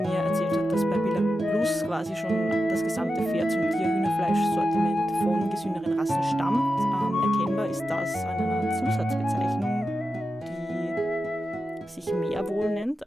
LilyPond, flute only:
\new Staff \with { instrumentName = "Flute" } { \time 3/4 \key e \major \tempo 4 = 88 cis''4 b'4 dis''8. r16 | e''4. fis''16 dis''16 e''8 fis''8 | gis''2. | a''8 b''4 cis'''8 cis''8 e''8 |
fis''4. gis''8 fis''16 dis''16 e''16 dis''16 | e''2 b'8 dis''8 | }